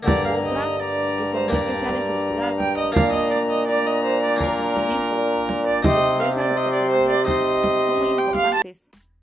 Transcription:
0.03 harpsichord D3 A#3 G4, viola D5
0.07 harpsichord G2, trombone G2, bassoon D4, recorder A#5, frame drum
0.25 viola F5
0.44 viola D#5
0.80 bassoon D4, viola D5, recorder A#5
1.35 viola C5
1.48 harpsichord A#3 D4 G4, recorder A#5
1.52 bassoon D4, viola D5, frame drum
1.89 frame drum
2.42 viola F5
2.59 viola G5, frame drum
2.78 viola D#5
2.92 harpsichord A#2 A#3 D4 F4, viola F5, recorder A#5
2.96 trombone A#2, bassoon D4, frame drum
3.13 viola D#5
3.31 viola D5
3.50 viola D#5
3.67 bassoon D4, viola D5, recorder A#5
3.86 viola D#5
4.05 viola C5
4.23 viola D5
4.36 harpsichord A#3 D4 F4, bassoon D4, recorder A#5
4.40 viola A#4, frame drum
4.77 frame drum
5.49 frame drum
5.67 viola D5
5.82 harpsichord C3 D#4 C5, trombone C3, bassoon G4, viola D#5, recorder C6, frame drum
6.21 viola F5
6.39 viola D5
6.55 bassoon G4, viola D#5, recorder C6
6.73 viola D5
6.91 viola C5
7.09 viola D5
7.25 harpsichord D#4 C5, bassoon G4, viola D#5, recorder C6, frame drum
7.63 frame drum
8.18 viola G5
8.34 viola F5, frame drum
8.55 viola A5

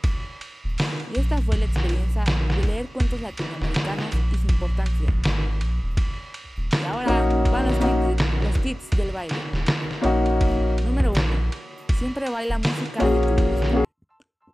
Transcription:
0.04 kick, ride
0.41 ride
0.64 sub bass D#1
0.78 snare, open hi-hat
1.00 ride
1.15 sub bass A#1, ride
1.37 ride
1.52 kick, ride
1.76 snare
1.89 ride
2.26 snare, ride
2.50 snare
2.63 kick, ride
3.00 kick, ride
3.37 snare, ride
3.60 sub bass D#1, snare
3.74 snare, ride
3.98 snare
4.12 sub bass A#1, ride
4.34 ride
4.49 kick, ride
4.86 ride
5.08 kick
5.24 sub bass G#1, snare, ride
5.60 sub bass A#1, ride
5.83 sub bass D#1
5.97 kick, ride
6.34 ride
6.57 sub bass D#1
6.71 snare, open hi-hat
6.93 ride
7.05 sub bass A#1, upright piano A#3 C#4 D#4 F#4, ride
7.30 ride
7.45 kick, ride
7.69 snare
7.80 upright piano A#3 C#4 D#4 F#4, ride
8.18 snare, ride
8.42 snare
8.55 kick, ride
8.92 kick, ride
9.29 snare, ride
9.52 sub bass D#1, snare
9.66 snare, ride
9.91 snare
10.02 sub bass A#1, upright piano A#3 C#4 D#4, ride
10.06 upright piano F#4
10.26 ride
10.41 kick, ride
10.78 ride
11.00 kick
11.15 snare, ride
11.52 ride
11.89 kick, ride
12.26 ride
12.49 sub bass D#1
12.63 snare, open hi-hat
12.86 ride
12.99 sub bass A#1, upright piano A#3 C#4 F#4, ride
13.03 upright piano G#4
13.23 ride
13.38 kick, ride
13.62 snare
13.72 upright piano A#3 C#4 F#4
13.77 upright piano G#4

